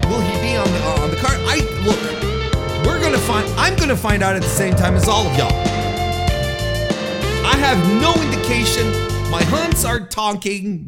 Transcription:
0.02 C4 D#4 F4 A4 A5, kick, closed hi-hat
0.34 F1 C5, closed hi-hat
0.65 G1, snare, closed hi-hat
0.97 F1 A4, kick, closed hi-hat
1.28 F2, kick, closed hi-hat
1.60 A4, kick, closed hi-hat
1.75 F1
1.90 A#4, snare, closed hi-hat
2.22 C2 A4, closed hi-hat
2.52 F1 C4 D#4 F4 G#4, kick, closed hi-hat
2.61 A4
2.69 closed hi-hat
2.84 F1, kick, closed hi-hat
3.05 G4
3.16 F1, snare, closed hi-hat
3.47 A1, closed hi-hat
3.78 F2, kick, closed hi-hat
4.10 A2, kick, closed hi-hat
4.41 A1 A4 C5, snare
4.56 C5 D#5, high tom
4.72 A1 D5, mid tom
4.87 F1 A4 C5, floor tom
5.02 F1 C3 G3 A3 C4 F4 G4 A4 G5, kick, crash
5.19 closed hi-hat
5.34 F5, closed hi-hat
5.50 F1, kick, closed hi-hat
5.65 G1, snare
5.81 closed hi-hat
5.97 F1, closed hi-hat
6.12 closed hi-hat
6.27 C2 D5, kick, closed hi-hat
6.43 closed hi-hat
6.59 A1, closed hi-hat
6.75 closed hi-hat
6.90 C5, snare
7.06 closed hi-hat
7.21 C2 A4, open hi-hat
7.37 closed hi-hat
7.52 F1 C4 F4 G4 A4, kick, closed hi-hat
7.68 closed hi-hat
7.84 closed hi-hat
8.00 F1, closed hi-hat
8.15 G1, snare
8.31 closed hi-hat
8.47 A1, closed hi-hat
8.62 closed hi-hat
8.78 G1, closed hi-hat
8.93 closed hi-hat
9.09 G1, closed hi-hat
9.25 closed hi-hat
9.40 F2, snare
9.56 closed hi-hat
9.71 D2, kick, open hi-hat
9.87 C2, closed hi-hat

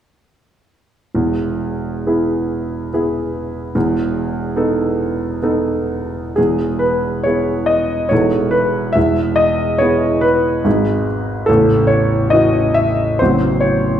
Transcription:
1.15 E1 E2
2.07 B3 E4 G#4
2.93 B3 E4 G#4
3.75 E1 E2
4.56 B3 D#4 A4
5.43 B3 D#4 A4
6.36 E1 E2 G#4
6.79 B4
7.24 B3 E4 G#4 C#5
7.66 D#5
8.09 E1 E2 B3 D#4 A4 C#5
8.51 B4
8.93 E1 E2 E5
9.36 D#5
9.78 B3 E4 G#4 C#5
10.21 B4
10.64 G#1 G#2 G#3 D#4 G#4
11.46 A0 A1 A4
11.87 C#5
12.30 E3 C#4 F#4 D#5
12.74 E5
13.19 A0 A1 F#3 C4 F#4 C5
13.61 C#5

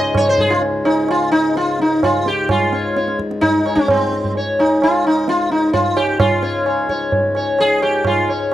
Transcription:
Already playing: C#2 G#2 D#5
0.15 C#5, tabla na, tabla ge
0.29 C5
0.38 G#4, tabla ge
0.50 F4
0.62 tabla tin
0.85 D#4, tabla na
1.09 F4, tabla na
1.32 D#4, tabla na
1.56 F4, tabla te
1.80 D#4, tabla te
2.03 F4, tabla na, tabla ge
2.26 G4, tabla te
2.48 C#2 G#2 F4, tabla na, tabla ge
2.73 C#5, tabla te
2.96 C#5, tabla te
3.08 tabla te
3.19 tabla ke
3.31 tabla te
3.41 D#4, tabla tin, tabla ge
3.66 C#5, tabla na
3.75 C#4, tabla ke
3.88 C4, tabla na, tabla ge
4.13 tabla te
4.24 tabla ge
4.35 C#5, tabla tin
4.59 D#4, tabla na
4.82 F4, tabla na
5.05 D#4, tabla na
5.28 F4, tabla te
5.50 D#4, tabla te
5.73 F4, tabla tin, tabla ge
5.97 G4, tabla na
6.20 F4, tabla na, tabla ge
6.42 C#5, tabla te
6.66 C#5, tabla na
6.89 C#5, tabla ke
7.12 tabla tin, tabla ge
7.35 C#5, tabla na
7.59 G#4, tabla na
7.82 G4, tabla na
8.05 F4, tabla na, tabla ge
8.29 C#5

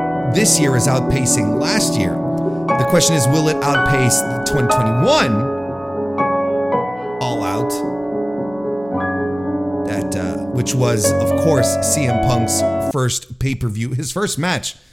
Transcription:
Already playing: E2 E3 D4 F#4 A4 B4 E5 F#5 A5 B5
0.15 F#3
0.37 E3
0.61 F#4
0.85 B2
1.07 F#4
1.30 D4
1.55 F#4
1.77 E3
1.99 F#3
2.23 E3
2.46 F#4
2.69 B1 C#5 G#5 C#6
2.96 G#4
3.23 C#4
3.51 G#4
3.75 F#3 F#5 C#6 F#6
4.01 G#3
4.24 F#3
4.48 G#4
4.69 F#2 D#5 A5 D#6
4.95 G#4
5.19 C#4
5.44 G#4
5.69 F#3
5.94 G#3
6.18 F#3 C#5 G#5 C#6
6.47 G#4
6.72 B1 B4 F#5 B5
7.02 G#4
7.30 D4
7.56 G#4
7.83 F#3
8.12 G#3
8.38 F#3
8.64 G#4
8.91 F#2 F#5 B5
8.97 D6 G#6
9.18 G#4
9.45 D4
9.70 G#4
9.97 F#3
10.24 G#3
10.53 F#3
10.79 G#4
11.04 F#1 F#2 C#5
11.31 C#3 D5
11.57 F#3 E5
11.85 A3
12.09 E4 F#5
12.36 A3
12.59 F#3 E5
12.86 C#3

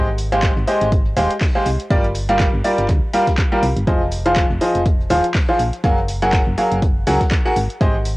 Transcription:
Already playing: G#1
0.18 closed hi-hat, open hi-hat
0.32 G#3 G4 G#4 C5 F5, closed hi-hat
0.43 kick, snare, clap, closed hi-hat
0.57 G#1, closed hi-hat
0.68 G#3 G4 G#4 C5 D#5, closed hi-hat, open hi-hat
0.81 G#1, closed hi-hat
0.92 kick, closed hi-hat
1.05 closed hi-hat
1.17 D#1 G#3 G4 G#4 C5 F5, closed hi-hat, open hi-hat
1.31 closed hi-hat
1.41 kick, snare, clap, closed hi-hat, open hi-hat
1.55 G#3 G4 G#4 C5 F5
1.66 C2, closed hi-hat, open hi-hat
1.79 closed hi-hat
1.90 G1 G3 F4 G4 A#4 D5, kick, closed hi-hat
2.04 closed hi-hat
2.14 closed hi-hat, open hi-hat
2.29 G3 F4 G4 A#4 F5, closed hi-hat
2.39 kick, snare, clap, closed hi-hat
2.54 G1
2.64 G3 F4 G4 A#4 D5, closed hi-hat, open hi-hat
2.78 G1, closed hi-hat
2.88 D2, kick, clap, closed hi-hat
3.13 G3 F4 G4 A#4 F5, closed hi-hat, open hi-hat
3.27 kick, snare, closed hi-hat
3.38 kick, clap, closed hi-hat
3.52 G3 F4 G4 A#4 F5
3.62 C2, closed hi-hat, open hi-hat
3.76 G1, closed hi-hat
3.87 F1 F3 F4 G#4 C5 D#5, kick, closed hi-hat
4.11 closed hi-hat, open hi-hat
4.26 F3 F4 G#4 C5 F5, closed hi-hat
4.36 kick, snare, clap, closed hi-hat
4.50 F1, closed hi-hat
4.61 F3 F4 G#4 C5 D#5, closed hi-hat, open hi-hat
4.75 F1, closed hi-hat
4.86 kick, closed hi-hat
5.00 closed hi-hat
5.09 D#1 F3 F4 G#4 C5 F5, closed hi-hat, open hi-hat
5.24 closed hi-hat
5.34 kick, snare, clap, closed hi-hat, open hi-hat
5.49 F3 F4 G#4 C5 F5
5.59 A#1, closed hi-hat, open hi-hat
5.73 closed hi-hat
5.84 F#1 F#3 F#4 G#4 A#4 F5, kick, closed hi-hat
5.98 closed hi-hat
6.09 closed hi-hat, open hi-hat
6.22 F#3 F#4 G#4 A#4 F#5, closed hi-hat
6.33 kick, snare, clap, closed hi-hat
6.47 F#1
6.57 F#3 F#4 G#4 A#4 F5, closed hi-hat, open hi-hat
6.72 F#1, closed hi-hat
6.82 kick, closed hi-hat
7.07 C#2 F#3 F#4 G#4 A#4 F#5, closed hi-hat, open hi-hat
7.21 kick, snare, closed hi-hat
7.31 kick, snare, clap, closed hi-hat
7.45 F#4 G#4 A#4 F#5, snare
7.56 G#1, closed hi-hat, open hi-hat
7.70 closed hi-hat
7.81 G#1 G#3 G4 G#4 C5 D#5, kick, closed hi-hat
8.05 closed hi-hat, open hi-hat

